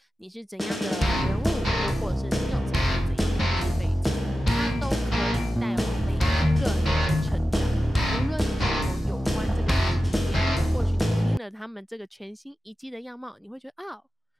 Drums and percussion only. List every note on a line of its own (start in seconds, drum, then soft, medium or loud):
0.60 snare medium
0.70 snare medium
0.81 snare medium
0.91 snare medium
1.01 kick loud
1.01 open hi-hat soft
1.45 snare loud
1.45 open hi-hat medium
1.88 open hi-hat soft
2.31 snare loud
2.31 open hi-hat medium
2.75 kick loud
2.75 open hi-hat soft
3.18 snare loud
3.18 open hi-hat soft
3.61 open hi-hat soft
4.05 snare loud
4.05 open hi-hat soft
4.48 kick loud
4.48 open hi-hat medium
4.81 snare soft
4.91 snare loud
4.91 open hi-hat soft
5.34 open hi-hat soft
5.77 snare loud
5.77 open hi-hat medium
6.21 kick loud
6.21 open hi-hat soft
6.55 snare soft
6.65 snare loud
6.65 open hi-hat soft
7.09 open hi-hat soft
7.53 snare loud
7.53 open hi-hat medium
7.95 kick loud
7.95 open hi-hat soft
8.39 snare loud
8.39 open hi-hat soft
8.82 open hi-hat soft
9.26 snare loud
9.26 open hi-hat medium
9.69 kick loud
9.69 open hi-hat medium
10.03 snare soft
10.13 snare loud
10.13 open hi-hat medium
10.57 open hi-hat medium
11.00 snare loud
11.00 open hi-hat soft